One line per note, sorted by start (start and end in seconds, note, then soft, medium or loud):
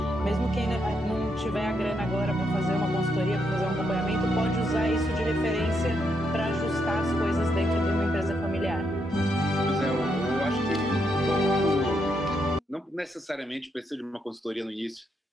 0.00 0.16 D2 medium
0.00 1.10 D2 medium
0.00 0.42 A2 soft
0.00 0.19 D3 medium
0.00 2.02 D3 soft
0.00 0.65 A3 soft
0.00 1.07 A3 medium
0.00 1.81 A3 medium
0.00 2.02 A3 soft
0.00 0.17 D4 medium
0.00 0.87 D4 soft
0.00 1.76 D4 soft
0.00 1.81 D4 medium
0.00 0.17 F#4 medium
0.00 1.09 F#4 soft
0.00 1.53 A4 soft
0.00 0.20 D5 medium
0.00 0.21 D5 medium
0.00 1.32 D5 soft
0.00 0.41 A5 soft
0.00 0.18 B5 medium
0.18 1.07 D2 soft
0.18 1.10 F#3 medium
0.18 0.64 D4 medium
0.18 1.11 F#4 medium
0.18 1.09 F#5 medium
0.18 0.83 F#5 medium
0.18 1.74 A5 medium
0.42 0.79 A2 soft
0.42 0.86 A5 soft
0.65 1.01 A3 soft
0.65 1.10 E4 medium
0.87 1.23 D4 soft
0.87 2.02 A5 soft
1.09 1.97 C2 medium
1.09 1.54 D3 medium
1.09 1.97 A3 medium
1.09 1.55 D4 medium
1.09 1.46 F#4 soft
1.09 1.99 F#4 medium
1.09 1.57 D5 medium
1.09 1.55 D5 medium
1.31 1.67 D4 soft
1.31 2.03 D5 soft
1.54 1.99 E3 medium
1.54 1.90 A3 soft
1.54 2.00 E4 medium
1.54 2.02 A4 soft
1.54 1.98 E5 medium
1.54 2.01 E5 medium
1.76 2.03 D4 soft
1.76 1.99 F#4 soft
1.98 3.74 B1 medium
1.98 4.67 B1 medium
1.98 5.60 B2 medium
1.98 3.30 F#3 medium
1.98 2.43 B3 medium
1.98 5.52 B3 medium
1.98 5.52 D#4 medium
1.98 3.30 F#4 medium
1.98 3.33 F#5 medium
1.98 3.34 F#5 medium
1.98 2.43 B5 medium
2.21 2.57 F#2 soft
2.21 5.60 D#3 soft
2.43 5.57 D#3 medium
2.43 5.35 B3 soft
2.43 2.79 B3 soft
2.43 2.89 D#6 medium
2.65 3.01 D#4 soft
2.87 3.23 F#4 soft
2.87 3.33 F#6 medium
3.10 3.46 D#4 soft
3.32 3.77 G3 medium
3.32 3.69 B3 soft
3.32 3.78 G4 medium
3.32 3.77 G5 medium
3.32 3.77 E6 medium
3.55 3.91 F#4 soft
3.55 3.99 F#5 medium
3.77 5.53 B1 soft
3.77 4.68 F#3 medium
3.77 4.68 F#4 medium
3.77 4.68 F#5 medium
3.77 4.23 D#6 medium
4.01 4.36 F#2 soft
4.01 4.44 F#5 medium
4.23 4.59 B3 soft
4.23 4.68 E6 medium
4.46 4.81 D#4 soft
4.46 5.61 F#5 medium
4.67 5.57 D#2 medium
4.67 5.57 D#3 medium
4.67 5.57 D#4 medium
4.67 5.04 F#4 medium
4.67 5.58 D#5 medium
4.67 5.55 D#5 medium
4.67 5.61 D#5 medium
4.67 5.57 F#6 medium
4.90 5.26 D#4 soft
5.13 5.48 B3 soft
5.13 5.61 F#4 medium
5.35 6.01 B3 medium
5.35 5.57 F#4 soft
5.56 8.20 E2 medium
5.56 7.31 E2 medium
5.56 9.18 E2 medium
5.56 6.00 E3 medium
5.56 6.44 G3 medium
5.56 8.96 B3 medium
5.56 8.96 E4 medium
5.56 6.44 E4 medium
5.56 6.00 E4 medium
5.56 6.01 E5 medium
5.56 6.03 E5 medium
5.56 6.44 G6 medium
5.78 6.14 B2 soft
5.78 9.18 B2 soft
6.00 7.32 D3 medium
6.00 6.36 B3 soft
6.00 8.90 B3 medium
6.00 7.35 D4 medium
6.00 7.33 D5 medium
6.00 7.35 D5 medium
6.22 6.59 E4 soft
6.22 9.18 E4 soft
6.45 7.35 B3 medium
6.45 6.91 F#4 medium
6.45 6.81 G4 medium
6.45 8.68 G4 medium
6.45 7.35 F#6 medium
6.67 7.04 E4 soft
6.91 7.26 B3 medium
6.91 7.34 E4 medium
6.91 7.34 E5 medium
7.12 7.48 G4 medium
7.12 7.56 G5 medium
7.34 8.21 E2 medium
7.34 8.24 E3 medium
7.34 7.79 A3 medium
7.34 8.22 E4 medium
7.34 8.24 E4 medium
7.34 8.22 E5 medium
7.34 8.24 E5 medium
7.34 7.79 E5 medium
7.34 7.79 E6 medium
7.57 7.93 B2 soft
7.57 8.01 G5 medium
7.78 8.24 G3 medium
7.78 8.14 B3 soft
7.78 8.24 F#6 medium
8.00 8.37 E4 soft
8.00 10.68 G5 medium
8.22 9.14 F#2 medium
8.22 10.88 B3 medium
8.22 9.12 E4 medium
8.22 8.59 G4 medium
8.22 9.18 E5 medium
8.22 8.82 G6 medium
8.45 8.82 E4 medium
8.67 9.04 B3 medium
8.67 10.02 G4 medium
8.91 9.58 B3 medium
8.91 9.14 G4 medium
9.12 10.87 G2 medium
9.12 11.78 G2 medium
9.12 12.59 G2 medium
9.12 9.77 G3 medium
9.12 12.59 B3 medium
9.12 10.02 D4 medium
9.12 12.59 G4 medium
9.12 9.77 G4 medium
9.12 9.81 G5 medium
9.12 9.76 G5 loud
9.12 10.01 E6 medium
9.35 9.72 D3 soft
9.35 12.59 D3 medium
9.58 9.94 B3 medium
9.58 12.53 B3 medium
9.80 10.03 E3 medium
9.80 10.16 D4 medium
9.80 12.59 D4 medium
9.80 10.03 E4 medium
9.80 10.03 E5 medium
10.02 10.25 F#3 medium
10.02 10.90 D4 medium
10.02 10.26 F#4 medium
10.02 12.29 G4 medium
10.02 10.39 G4 medium
10.02 10.26 F#5 medium
10.02 10.25 F#5 loud
10.02 11.81 D6 medium
10.24 10.48 G3 medium
10.24 10.61 D4 medium
10.24 10.47 G4 medium
10.24 10.47 G5 medium
10.24 10.48 G5 medium
10.46 10.92 A3 medium
10.46 10.82 B3 medium
10.46 10.92 A4 medium
10.46 10.91 D5 medium
10.46 10.92 A5 loud
10.69 11.05 G4 medium
10.69 11.14 G5 medium
10.90 11.79 G2 medium
10.90 11.82 G3 loud
10.90 11.37 A3 medium
10.90 11.82 B3 medium
10.90 11.82 G4 loud
10.90 11.36 D5 medium
10.90 11.80 G5 medium
10.90 11.82 G5 loud
11.14 11.50 D3 medium
11.36 12.59 G3 medium
11.36 11.73 B3 medium
11.36 11.81 D5 medium
11.59 11.96 D4 medium
11.81 12.59 E2 medium
11.81 12.59 D3 medium
11.81 12.59 B3 medium
11.81 12.59 D4 medium
11.81 12.20 G4 medium
11.81 12.59 D5 medium
11.81 12.59 D5 loud
11.81 12.29 B5 medium
12.05 12.44 D4 medium
12.29 12.59 B3 medium
12.29 12.59 G4 medium
12.29 12.59 C6 medium
12.54 12.59 B3 medium
12.54 12.59 G4 medium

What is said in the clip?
mesmo quem não tiver a grana agora para fazer uma consultoria, para fazer um acompanhamento, pode usar isso de referência para ajustar as coisas dentro de uma empresa familiar. Pois é, eu, eu acho que como não necessariamente precisa de uma consultoria no início,